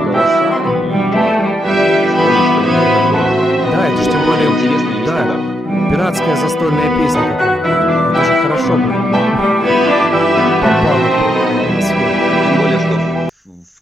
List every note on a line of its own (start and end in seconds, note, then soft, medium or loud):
0.00 0.63 E3 medium
0.00 0.14 G3 soft
0.00 0.80 B3 soft
0.00 0.14 D4 medium
0.00 1.10 F#4 medium
0.00 0.30 B4 soft
0.13 0.31 E3 soft
0.13 0.47 G3 soft
0.13 0.51 E4 medium
0.13 0.52 G4 medium
0.13 0.52 B4 medium
0.13 0.52 E5 medium
0.13 0.30 G5 medium
0.13 0.51 E6 medium
0.32 1.30 B4 medium
0.48 0.98 G3 medium
0.48 0.57 C4 medium
0.48 0.64 C4 medium
0.48 0.57 C6 medium
0.64 1.04 B1 medium
0.64 1.66 E3 soft
0.64 0.72 B3 medium
0.64 0.90 B3 medium
0.64 0.71 B5 medium
0.81 1.13 B3 soft
0.89 1.14 G3 medium
0.89 1.14 G5 medium
0.99 1.46 G3 medium
1.14 1.31 E3 medium
1.14 1.38 A3 medium
1.14 1.39 A3 medium
1.14 2.65 B3 medium
1.14 1.65 E4 medium
1.14 1.51 G4 medium
1.14 1.52 B4 medium
1.14 1.51 E5 medium
1.14 1.31 G5 medium
1.14 1.41 A5 medium
1.31 2.65 B4 medium
1.39 1.50 G3 loud
1.39 1.47 G3 medium
1.39 1.64 G5 medium
1.47 1.96 G3 medium
1.63 2.59 G1 medium
1.63 2.65 G2 medium
1.63 2.12 G3 medium
1.63 2.13 G3 medium
1.63 2.10 G4 medium
1.63 2.13 B4 medium
1.63 2.10 B4 medium
1.63 2.10 E5 medium
1.63 2.12 G5 medium
1.80 2.12 E3 medium
1.97 2.65 G3 medium
2.13 2.45 E3 medium
2.13 2.30 E3 medium
2.13 2.63 B3 loud
2.13 2.62 B3 medium
2.13 2.62 G4 medium
2.13 2.63 G4 medium
2.13 2.63 B4 medium
2.13 2.62 E5 medium
2.13 2.30 G5 medium
2.13 2.62 B5 loud
2.30 3.29 E4 medium
2.46 2.65 E3 medium
2.62 3.66 A1 medium
2.62 3.62 A1 medium
2.62 3.65 A2 medium
2.62 3.12 B3 loud
2.62 3.12 B3 medium
2.62 3.13 E4 medium
2.62 3.12 F#4 medium
2.62 3.13 C5 medium
2.62 3.12 E5 medium
2.62 3.12 B5 medium
2.79 3.12 E3 soft
2.97 3.96 F#3 medium
3.13 3.46 E3 soft
3.13 3.29 E3 medium
3.13 3.22 A3 medium
3.13 3.39 A3 medium
3.13 3.63 F#4 medium
3.13 3.63 C5 medium
3.13 3.63 E5 medium
3.13 3.30 F#5 medium
3.13 3.19 A5 medium
3.30 3.65 E4 medium
3.37 3.47 C4 medium
3.37 3.64 C4 medium
3.37 3.43 C6 medium
3.47 3.66 E3 soft
3.63 5.45 B1 medium
3.63 4.63 B2 medium
3.63 5.15 B3 medium
3.63 5.12 B3 medium
3.63 5.37 D#4 medium
3.63 5.41 F#4 medium
3.63 5.41 B4 medium
3.63 5.44 D#5 medium
3.63 5.12 B5 medium
3.81 4.13 B3 soft
3.97 4.79 F#3 soft
4.13 4.30 D#3 medium
4.13 4.46 B3 soft
4.13 4.29 F#5 medium
4.31 5.30 D#4 soft
4.47 4.97 B3 soft
4.65 5.67 B2 soft
4.81 5.13 F#3 soft
4.98 5.47 B3 soft
5.14 5.31 D#3 soft
5.14 5.67 F#3 soft
5.14 5.31 F#5 soft
5.31 5.67 D#4 soft
5.48 9.38 B3 soft
5.64 6.06 E1 medium
5.64 6.06 E2 medium
5.64 6.66 E3 medium
5.64 6.11 G3 medium
5.64 6.13 G3 medium
5.64 6.12 G5 medium
5.81 6.14 G3 soft
5.98 6.67 E4 soft
6.14 6.31 E3 soft
6.14 6.46 G3 soft
6.14 6.64 B3 medium
6.14 6.22 G4 medium
6.14 6.23 B4 soft
6.14 6.23 E5 soft
6.14 6.33 G5 medium
6.14 6.64 B5 medium
6.32 8.28 B4 medium
6.48 6.66 G3 soft
6.64 7.06 D#2 medium
6.64 7.66 D#3 soft
6.64 7.13 B3 medium
6.64 7.14 B3 medium
6.64 8.60 B4 medium
6.64 7.13 B5 medium
6.81 7.13 D#4 soft
6.98 7.66 A3 medium
7.14 7.31 F#3 medium
7.14 7.22 D#4 medium
7.14 7.45 D#4 soft
7.14 7.26 D#4 medium
7.14 7.22 A4 medium
7.14 7.22 B4 soft
7.14 7.22 F#5 medium
7.14 7.32 A5 soft
7.14 7.20 D#6 medium
7.30 7.66 F#4 medium
7.39 7.47 F#4 medium
7.39 7.51 F#4 medium
7.39 7.45 F#6 medium
7.47 7.66 D#4 soft
7.63 8.05 E1 medium
7.63 8.05 E2 medium
7.63 8.61 E3 medium
7.63 7.72 E4 medium
7.63 7.89 E4 medium
7.63 7.90 E6 medium
7.80 8.12 G3 soft
7.88 7.97 D4 medium
7.88 8.14 D4 medium
7.88 8.13 D6 medium
7.96 8.77 E4 medium
8.13 8.31 E3 soft
8.13 8.45 G3 medium
8.13 8.50 E4 medium
8.13 8.51 E4 medium
8.13 8.22 G4 medium
8.13 8.21 B4 soft
8.13 8.22 E5 medium
8.13 8.30 G5 medium
8.13 8.50 E6 medium
8.29 9.28 B4 medium
8.46 8.94 G3 medium
8.50 8.63 C4 medium
8.50 8.57 C4 medium
8.50 8.56 C6 medium
8.62 9.04 B1 medium
8.62 9.05 B1 medium
8.62 9.64 E3 soft
8.62 8.88 B3 medium
8.62 8.75 B3 medium
8.62 9.64 G4 medium
8.62 8.69 B5 medium
8.78 9.11 E4 medium
8.88 8.99 G3 loud
8.88 9.13 G3 medium
8.88 8.95 G5 medium
8.95 9.44 G3 medium
9.12 9.29 E3 medium
9.12 9.38 A3 medium
9.12 10.27 E4 medium
9.12 9.20 G4 medium
9.12 9.21 B4 medium
9.12 9.21 E5 medium
9.12 9.30 G5 medium
9.12 9.19 A5 medium
9.29 10.64 B4 medium
9.38 9.62 G3 medium
9.38 9.49 G3 loud
9.38 9.44 G5 medium
9.46 9.95 G3 medium
9.61 10.57 G1 medium
9.61 10.63 G1 medium
9.61 10.64 G2 medium
9.61 9.87 B3 loud
9.61 9.87 B3 medium
9.61 10.12 E4 medium
9.61 10.08 G4 medium
9.61 10.08 B4 medium
9.61 10.08 E5 medium
9.61 9.89 B5 loud
9.79 10.11 E3 medium
9.87 9.98 D4 loud
9.87 10.12 D4 medium
9.87 10.11 D6 medium
9.96 10.64 G3 medium
10.11 10.44 E3 medium
10.11 10.28 E3 medium
10.11 10.36 E4 medium
10.11 10.20 E4 medium
10.11 10.61 G4 medium
10.11 10.61 B4 medium
10.11 10.60 E5 medium
10.11 10.29 G5 medium
10.11 10.36 E6 medium
10.28 10.93 E4 medium
10.36 10.61 B3 loud
10.36 10.45 B3 loud
10.36 10.43 B5 medium
10.45 10.64 E3 medium
10.61 11.11 A1 medium
10.61 11.12 A1 medium
10.61 11.14 A2 medium
10.61 10.77 E3 medium
10.61 10.86 A3 loud
10.61 10.70 A3 loud
10.61 11.12 F#4 medium
10.61 11.13 F#4 medium
10.61 11.10 C5 medium
10.61 11.11 E5 medium
10.61 10.79 F#5 medium
10.61 10.69 A5 medium
10.78 11.64 F#3 medium
10.85 11.36 C4 loud
10.85 11.36 C4 medium
10.85 11.36 C6 medium
10.94 11.13 E4 medium
10.94 11.44 C5 medium
11.11 11.61 B1 medium
11.11 11.63 B1 medium
11.11 11.64 B2 medium
11.11 11.28 D#3 medium
11.11 11.63 D#4 medium
11.11 11.61 A4 medium
11.11 11.61 C5 medium
11.11 11.62 D#5 medium
11.11 11.29 A5 medium
11.28 11.64 A3 medium
11.36 11.48 B3 medium
11.36 11.62 B3 medium
11.36 11.43 B5 medium
11.45 11.64 D#4 soft
11.45 11.64 C5 medium
11.62 13.29 E1 medium
11.62 13.29 E2 medium
11.62 12.62 E3 medium
11.62 13.11 G3 medium
11.62 13.29 E4 medium
11.62 13.29 G4 medium
11.62 13.29 B4 medium
11.62 13.29 E5 medium
11.62 13.11 G5 medium
11.80 12.12 G3 soft
11.96 12.79 E4 soft
12.13 12.29 E3 soft
12.13 12.45 G3 soft
12.13 12.29 G5 medium
12.30 13.29 B4 medium
12.46 12.97 G3 soft
12.64 13.29 E3 soft
12.80 13.13 E4 soft
12.98 13.29 G3 soft
13.14 13.29 E3 soft
13.14 13.29 E4 soft
13.14 13.29 G5 soft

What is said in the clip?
голоса и исполнить что-нибудь акапельно. Да, это, было же тем более... интересно и да, нестандартно. пиратская застольная песня какая-нибудь. Это же хорошо бы попало бы в атмосферу. Но тем более, что в, в